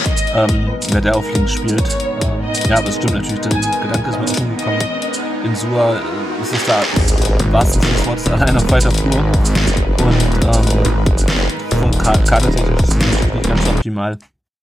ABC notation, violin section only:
X:1
M:4/4
L:1/8
Q:"Swing 16ths" 1/4=139
K:G#m
V:1 name="Violin section"
d3 B z A3 | c3 d3 z2 | g3 d z d3 | z8 |
z8 | z8 | z8 | z8 |]